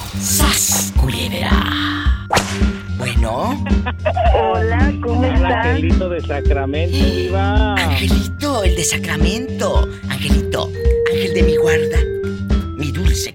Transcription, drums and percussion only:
0.14 open hi-hat
0.29 closed hi-hat
0.39 kick, snare, closed hi-hat
0.68 open hi-hat
0.84 closed hi-hat
0.96 kick, closed hi-hat
1.24 open hi-hat
1.37 closed hi-hat
1.50 kick, snare, closed hi-hat
1.80 open hi-hat
1.94 closed hi-hat
2.05 kick, closed hi-hat
2.34 open hi-hat
2.49 closed hi-hat
2.60 kick, snare, closed hi-hat
2.88 open hi-hat
3.04 closed hi-hat
3.15 kick, closed hi-hat
3.43 open hi-hat
3.57 closed hi-hat
3.70 kick, snare, closed hi-hat
3.99 open hi-hat
4.14 closed hi-hat
4.26 kick, closed hi-hat
4.54 open hi-hat
4.69 closed hi-hat
4.79 kick, snare, closed hi-hat
5.08 open hi-hat
5.23 snare, closed hi-hat
5.35 kick, closed hi-hat
5.63 open hi-hat
5.76 closed hi-hat
5.89 kick, snare, closed hi-hat
6.19 open hi-hat
6.34 closed hi-hat
6.45 kick, closed hi-hat
6.74 open hi-hat
6.88 closed hi-hat
6.99 kick, snare, closed hi-hat
7.28 open hi-hat
7.44 closed hi-hat
7.55 kick, closed hi-hat
7.83 open hi-hat
7.97 closed hi-hat
8.10 kick, snare, closed hi-hat
8.39 open hi-hat
8.54 closed hi-hat
8.65 kick, closed hi-hat
8.94 open hi-hat
9.08 closed hi-hat
9.20 kick, snare, closed hi-hat
9.48 open hi-hat
9.64 closed hi-hat
9.75 kick, closed hi-hat
10.03 open hi-hat
10.17 closed hi-hat
10.29 kick, snare, closed hi-hat
10.59 open hi-hat
10.73 closed hi-hat
10.85 kick, closed hi-hat
11.13 open hi-hat
11.28 closed hi-hat
11.39 kick, snare, closed hi-hat
11.68 open hi-hat
11.84 closed hi-hat
11.95 kick, closed hi-hat
12.23 open hi-hat
12.37 closed hi-hat
12.49 kick, snare, closed hi-hat
12.79 open hi-hat
12.94 closed hi-hat
13.05 kick, closed hi-hat

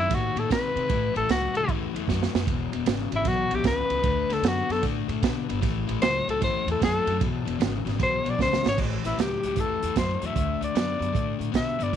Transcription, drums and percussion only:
0.11 kick, snare, ride
0.37 ride
0.51 kick, snare, ride
0.77 ride
0.89 kick, ride
1.16 ride
1.29 snare, ride
1.55 ride
1.69 kick, ride
1.96 ride
2.08 kick, snare
2.23 snare
2.35 snare
2.47 kick, ride
2.73 ride
2.86 snare, ride
3.12 ride
3.25 kick, snare, ride
3.51 ride
3.64 kick, snare, ride
3.90 ride
4.04 kick, ride
4.30 snare, ride
4.43 snare, ride
4.70 snare, ride
4.83 kick, snare, ride
5.09 ride
5.23 kick, snare, ride
5.50 ride
5.62 kick, snare, ride
5.89 ride
6.02 snare, ride
6.29 ride
6.42 kick, snare, ride
6.68 ride
6.82 kick, snare, ride
7.07 ride
7.21 kick, ride
7.48 ride
7.61 snare, ride
7.87 snare, ride
8.00 kick, snare, ride
8.26 ride
8.39 kick, snare
8.53 snare
8.66 snare
8.78 kick, crash
9.05 snare, closed hi-hat
9.19 snare, closed hi-hat
9.43 closed hi-hat
9.56 kick, closed hi-hat
9.83 closed hi-hat
9.96 kick, snare, closed hi-hat
10.22 closed hi-hat
10.36 kick, closed hi-hat
10.62 closed hi-hat
10.76 snare, closed hi-hat
11.02 closed hi-hat
11.15 kick, closed hi-hat
11.41 closed hi-hat
11.54 kick, snare, closed hi-hat
11.80 closed hi-hat

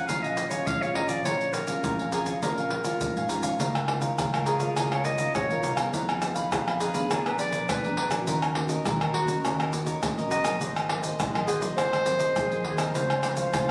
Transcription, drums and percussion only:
0.09 pandeiro, shaker, surdo
0.24 pandeiro, shaker
0.37 pandeiro, shaker, surdo
0.51 pandeiro, shaker, surdo
0.67 pandeiro, shaker, surdo
0.82 pandeiro, shaker
0.95 pandeiro
1.09 pandeiro, shaker, surdo
1.25 pandeiro, shaker, surdo
1.41 pandeiro, shaker
1.53 pandeiro, shaker
1.67 pandeiro, shaker, surdo
1.84 pandeiro, shaker, surdo
1.99 pandeiro, shaker
2.12 pandeiro, shaker
2.26 pandeiro, shaker, surdo
2.43 pandeiro, shaker, surdo
2.58 pandeiro, shaker
2.70 pandeiro, surdo
2.84 pandeiro, shaker, surdo
3.01 pandeiro, shaker, surdo
3.17 pandeiro, shaker
3.29 pandeiro, shaker
3.43 pandeiro, shaker, surdo
3.60 pandeiro, shaker, surdo
3.75 pandeiro, tamborim, shaker
3.88 pandeiro, tamborim
4.02 pandeiro, shaker, surdo
4.18 pandeiro, tamborim, shaker, surdo
4.34 pandeiro, tamborim, shaker
4.46 pandeiro, shaker
4.60 pandeiro, shaker, surdo
4.76 pandeiro, tamborim, shaker, surdo
4.92 pandeiro, tamborim, shaker
5.05 pandeiro, shaker, surdo
5.18 pandeiro, shaker, surdo
5.35 pandeiro, tamborim, shaker, surdo
5.50 pandeiro, shaker
5.63 pandeiro, shaker
5.77 pandeiro, tamborim, shaker, surdo
5.94 pandeiro, shaker, surdo
6.09 pandeiro, tamborim, shaker
6.22 pandeiro, tamborim, shaker
6.36 pandeiro, shaker, surdo
6.52 pandeiro, tamborim, shaker, surdo
6.68 pandeiro, tamborim, shaker
6.80 pandeiro, shaker
6.94 pandeiro, shaker, surdo
7.11 pandeiro, tamborim, shaker, surdo
7.26 pandeiro, tamborim, shaker
7.39 pandeiro, shaker
7.52 pandeiro, shaker, surdo
7.69 pandeiro, tamborim, shaker, surdo
7.84 pandeiro, shaker
7.97 pandeiro
8.11 pandeiro, tamborim, shaker, surdo
8.27 pandeiro, shaker, surdo
8.42 pandeiro, tamborim, shaker
8.55 pandeiro, tamborim
8.69 pandeiro, shaker, surdo
8.85 pandeiro, tamborim, shaker, surdo
9.01 pandeiro, tamborim, shaker
9.14 pandeiro
9.28 pandeiro, shaker, surdo
9.45 pandeiro, tamborim, shaker, surdo
9.60 pandeiro, tamborim, shaker
9.73 pandeiro, shaker, surdo
9.86 pandeiro, shaker, surdo
10.03 pandeiro, tamborim, shaker, surdo
10.18 pandeiro, shaker
10.31 pandeiro, shaker
10.45 pandeiro, tamborim, shaker, surdo
10.61 pandeiro, shaker, surdo
10.76 pandeiro, tamborim, shaker
10.89 pandeiro, tamborim
11.03 pandeiro, shaker, surdo
11.20 pandeiro, tamborim, shaker, surdo
11.35 pandeiro, tamborim, shaker
11.48 pandeiro, shaker
11.62 pandeiro, shaker, surdo
11.78 pandeiro, tamborim, shaker, surdo
11.93 pandeiro, tamborim, shaker
12.06 pandeiro, shaker, surdo
12.20 pandeiro, shaker, surdo
12.36 pandeiro, tamborim, shaker, surdo
12.51 pandeiro, shaker
12.64 pandeiro
12.78 pandeiro, tamborim, shaker, surdo
12.95 pandeiro, shaker, surdo
13.10 pandeiro, tamborim, shaker
13.23 pandeiro, tamborim, shaker
13.37 pandeiro, shaker, surdo
13.53 pandeiro, tamborim, shaker, surdo

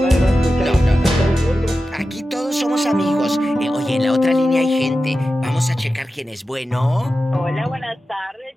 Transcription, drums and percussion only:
0.11 kick, closed hi-hat, shaker
0.27 shaker
0.43 closed hi-hat
0.74 kick, closed hi-hat
1.05 snare, closed hi-hat, shaker
1.36 closed hi-hat, shaker
1.67 closed hi-hat, shaker

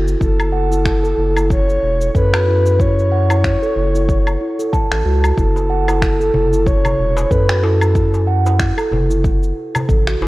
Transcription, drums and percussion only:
0.08 cabasa
0.21 kick, cabasa
0.40 cabasa, low woodblock
0.72 cabasa
0.86 finger snap, kick, cabasa
1.05 cabasa
1.37 cabasa, low woodblock
1.50 kick, cabasa
1.69 cabasa
2.01 cabasa
2.15 kick, cabasa
2.34 finger snap, cabasa, low woodblock
2.66 cabasa
2.79 kick, cabasa
2.99 cabasa
3.30 cabasa, low woodblock
3.44 finger snap, kick, cabasa
3.63 cabasa
3.95 cabasa
4.08 kick, cabasa
4.27 cabasa, low woodblock
4.60 cabasa
4.73 kick, cabasa
4.91 finger snap, cabasa
5.24 cabasa, low woodblock
5.37 kick, cabasa
5.56 darbuka ka, cabasa
5.88 darbuka tek, cabasa, low woodblock
6.02 finger snap, kick, cabasa
6.21 cabasa
6.34 darbuka dum
6.53 cabasa
6.66 kick, cabasa
6.85 darbuka dum, cabasa, low woodblock
7.17 darbuka tek, cabasa
7.31 kick, cabasa
7.49 finger snap, cabasa
7.64 darbuka ka, darbuka tek
7.82 cabasa, low woodblock
7.95 kick, cabasa
8.14 darbuka ka, cabasa
8.46 darbuka tek, cabasa
8.60 finger snap, kick, cabasa
8.78 cabasa, low woodblock
8.92 darbuka tek, darbuka dum
9.11 cabasa
9.24 kick, cabasa
9.43 cabasa
9.75 darbuka ka, darbuka dum, cabasa, low woodblock
9.89 kick, cabasa
10.07 finger snap, cabasa
10.22 darbuka tek

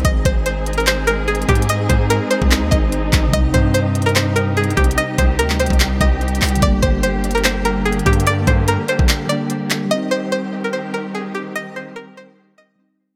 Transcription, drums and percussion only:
0.05 kick, closed hi-hat
0.25 kick, closed hi-hat
0.46 closed hi-hat
0.66 closed hi-hat
0.73 closed hi-hat
0.80 closed hi-hat
0.87 clap, closed hi-hat
1.08 closed hi-hat
1.28 closed hi-hat
1.35 closed hi-hat
1.42 closed hi-hat
1.49 kick, closed hi-hat
1.55 closed hi-hat
1.62 closed hi-hat
1.69 closed hi-hat
1.90 kick, closed hi-hat
2.10 closed hi-hat
2.31 closed hi-hat
2.42 kick
2.51 clap, closed hi-hat
2.72 kick, closed hi-hat
2.92 closed hi-hat
3.13 kick, clap, closed hi-hat
3.33 kick, closed hi-hat
3.54 kick, closed hi-hat
3.75 closed hi-hat
3.95 closed hi-hat
4.02 closed hi-hat
4.09 closed hi-hat
4.16 clap, closed hi-hat
4.36 closed hi-hat
4.57 closed hi-hat
4.64 closed hi-hat
4.70 closed hi-hat
4.77 kick, closed hi-hat
4.84 closed hi-hat
4.91 closed hi-hat
4.98 closed hi-hat
5.18 kick, closed hi-hat
5.39 closed hi-hat
5.50 clap
5.60 closed hi-hat
5.66 closed hi-hat
5.70 kick, closed hi-hat
5.80 clap, closed hi-hat
6.01 kick, closed hi-hat
6.21 closed hi-hat
6.28 closed hi-hat
6.35 closed hi-hat
6.42 clap, closed hi-hat, open hi-hat
6.49 closed hi-hat
6.55 closed hi-hat
6.62 kick, closed hi-hat
6.83 kick, closed hi-hat
7.03 closed hi-hat
7.24 closed hi-hat
7.31 closed hi-hat
7.38 closed hi-hat
7.44 clap, closed hi-hat
7.65 closed hi-hat
7.86 closed hi-hat
7.92 closed hi-hat
7.99 closed hi-hat
8.06 kick, closed hi-hat
8.13 closed hi-hat
8.20 closed hi-hat
8.27 closed hi-hat
8.47 kick, closed hi-hat
8.68 closed hi-hat
8.88 closed hi-hat
8.99 kick
9.09 clap, closed hi-hat
9.29 closed hi-hat
9.50 closed hi-hat
9.70 clap, closed hi-hat

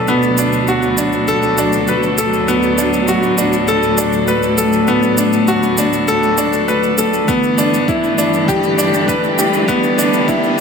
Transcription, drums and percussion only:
0.08 shaker
0.23 shaker
0.38 shaker
0.53 shaker
0.68 shaker
0.82 shaker
0.98 shaker
1.13 shaker
1.28 shaker
1.43 shaker
1.58 shaker
1.73 shaker
1.88 shaker
2.03 shaker
2.18 shaker
2.33 shaker
2.48 shaker
2.63 shaker
2.78 shaker
2.93 shaker
3.08 shaker
3.23 shaker
3.38 shaker
3.53 shaker
3.68 shaker
3.83 shaker
3.98 shaker
4.13 shaker
4.28 shaker
4.43 shaker
4.58 shaker
4.73 shaker
4.87 shaker
5.03 shaker
5.17 shaker
5.33 shaker
5.48 shaker
5.63 shaker
5.78 shaker
5.93 shaker
6.08 shaker
6.23 shaker
6.38 shaker
6.53 shaker
6.68 shaker
6.83 shaker
6.98 shaker
7.13 shaker
7.28 kick, shaker
7.43 shaker
7.58 shaker
7.74 shaker
7.88 kick, shaker
8.04 shaker
8.18 shaker
8.34 shaker
8.48 kick, shaker
8.63 shaker
8.79 shaker
8.94 shaker
9.08 kick, shaker
9.24 shaker
9.39 shaker
9.53 shaker
9.68 kick, shaker
9.83 shaker
9.99 shaker
10.13 shaker
10.28 kick, shaker
10.44 shaker

